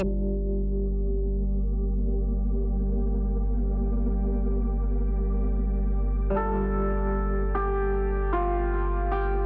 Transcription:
X:1
M:4/4
L:1/8
Q:1/4=76
K:Gm
V:1 name="String machine"
[Gd']8- | [Gd']8- | [Gd']8 |]
V:2 name="Santur"
z8 | z8 | A2 z G2 F2 G |]
V:3 name="Harpsichord"
[G,DF]8- | [G,DF]8 | [G,DF]8 |]
V:4 name="Synth texture"
B,8- | B,8- | B,8 |]
V:5 name="Sub bass" clef=bass
G,,,8- | G,,,8- | G,,,8 |]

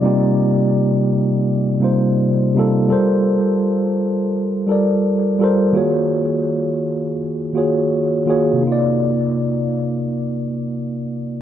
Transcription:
X:1
M:4/4
L:1/8
Q:"Swing 16ths" 1/4=84
K:Cdor
V:1 name="Tine electric piano"
[C,G,B,EFG]4 z [C,G,B,EFc]2 [C,G,B,EFA] | [G,FABc]4 z [G,FABd]2 [G,FABc] | [E,B,F_G_A_d]4 z [E,B,FGAd]2 [E,B,FGAd] | [C,B,EFd]8 |]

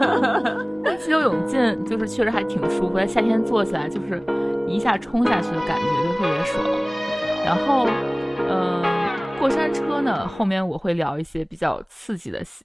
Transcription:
X:1
M:4/4
L:1/16
Q:"Swing 16ths" 1/4=92
K:G#dor
V:1 name="Violin section"
z16 | z16 | z2 B4 c4 d6 | z16 |]
V:2 name="Saxophone section"
z16 | z16 | [D,B,G] z4 z [D,B,G]2 z8 | [E,CG] z4 z [E,CG]3 z6 z |]
V:3 name="Tine electric piano"
[G,,G,DB]6- [G,,G,DB] z [G,,G,DB]6 [G,,G,DB]2 | [C,G,EA]3 [C,G,EA]6 z [C,G,EA]4 z2 | [G,,G,DB]6- [G,,G,DB] z [G,,G,DB]6 [G,,G,DB]2 | [C,G,EA]3 [C,G,EA]6 z [C,G,EA]4 z2 |]
V:4 name="Upright bass" clef=bass
G,,,6- G,,, B,,,4 G,,, G,,,2 ^B,,,2 | C,,4 z4 C,,2 z4 =G,,,2 | G,,,6- G,,, B,,,4 G,,, G,,,2 ^B,,,2 | C,,4 z4 C,,2 z4 =G,,,2 |]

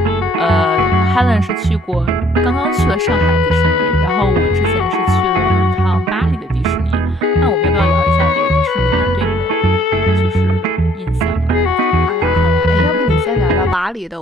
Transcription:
X:1
M:4/4
L:1/16
Q:1/4=105
K:E
V:1 name="Alto saxophone"
A F F8 z6 | G F3 G B3 B4 F G3 | A F F8 z6 | z2 G4 c6 B3- B/2 B/2 |
A12- A2 z2 | G F3 G B3 B3 A G3 F |]
V:2 name="Clean electric guitar"
[A,EG] z [A,EG] [A,EA] z [A,EG] [A,EG] z3 [A,EG] z3 [A,EG] z | [B,DG] z [B,DB] [B,DG] z [B,DG] [B,DB] z2 [B,DB] [B,DG] z3 [B,DG] z | [A,EG] z [A,EG] [A,EA] z [A,EG] [A,EG] z3 [A,EG] z3 [A,EG] z | [B,DG] z [B,DB] [B,DG] z [B,DG] [B,DB] z2 [B,DB] [B,DG] z3 [B,DG] z |
[A,EG] z [A,EG] [A,EA] z [A,EG] [A,EG] z3 [A,EG] z3 [A,EG] z | [B,DG] z [B,DB] [B,DG] z [B,DG] [B,DB] z2 [B,DB] [B,DG] z3 [B,DG] z |]
V:3 name="Fingered electric bass" clef=bass
F,,,2 z F,, z F,,, F,,2 F,,2 z E,, z B,,, E,,, D,,, | E,,,2 z E,, z E,,, E,,2 E,,2 z D,, z B,,, E,,, =F,,, | F,,,2 z F,, z F,,, F,,2 F,,2 z E,, z B,,, E,,, D,,, | E,,,2 z E,, z E,,, E,,2 E,,2 z D,, z B,,, E,,, =F,,, |
F,,,2 z F,, z F,,, F,,2 F,,2 z E,, z B,,, E,,, D,,, | E,,,2 z E,, z E,,, E,,2 E,,2 z D,, z B,,, E,,, =F,,, |]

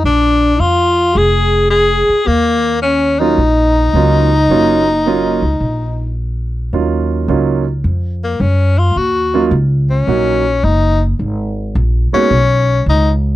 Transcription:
X:1
M:4/4
L:1/8
Q:"Swing" 1/4=108
K:Ebm
V:1 name="Tenor saxophone"
=D2 F2 A2 A2 | B,2 D E4- E- | E6 z2 | z4 z B, D F |
G2 z D3 E z | z3 D3 E z |]
V:2 name="Trombone"
=D2 F2 A2 A2 | B,2 D E4- E- | E6 z2 | z8 |
z8 | z8 |]
V:3 name="Grand piano"
z8 | z3 [G,B,DF] z2 [G,B,DF] z | [G,B,DF] z [G,B,DF] z4 z | [G,B,DEF]2 [G,B,DEF] z4 z |
z [G,B,DEF] z2 [G,B,DEG] z3 | z3 [A,B,CEG] z4 |]
V:4 name="Upright bass" clef=bass
B,,,2 F,,2 F,,,3 z | E,,4 B,,,2 D,,2 | G,,,3 D,, B,,,4 | E,,2 D,,2 F,,2 G,,2 |
E,,2 D,,2 B,,,2 G,,,2 | A,,,2 B,,, z C,,2 D,,2 |]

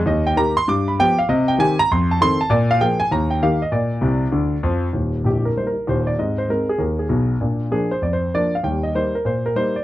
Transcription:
X:1
M:4/4
L:1/16
Q:"Swing" 1/4=195
K:Eb
V:1 name="Grand piano"
e2 g2 b2 c'2 d'2 =b2 g2 f2 | e2 g2 a2 b2 c'2 =a2 c'2 a2 | d2 f2 g2 a2 b2 g2 f2 e2 | d12 z4 |
z4 G2 B2 c B3 c2 d2 | e2 c2 B2 A2 B2 A4 z2 | z4 A2 c2 d c3 d2 f2 | g2 e2 c2 B2 c2 B2 c2 d2 |]
V:2 name="Grand piano" clef=bass
E,,4 [E,B,G]4 G,,4 [F,=B,G]4 | C,4 [E,CG]4 F,,4 [E,C=A]4 | B,,4 [F,B,A]4 E,,4 [E,B,G]4 | B,,4 [C,,C,]4 [D,,D,]4 [F,,F,]4 |
[E,,,E,,]4 [B,,,,B,,,]4 [G,B,E]4 [E,,,E,,]4 | [A,,C]4 [A,CE]4 E,,4 [_C,,_C,]4 | [B,,D]4 [F,B,D]4 F,,4 [F,B,D]4 | [E,,G,]4 [G,B,E]4 B,,4 [G,B,E]4 |]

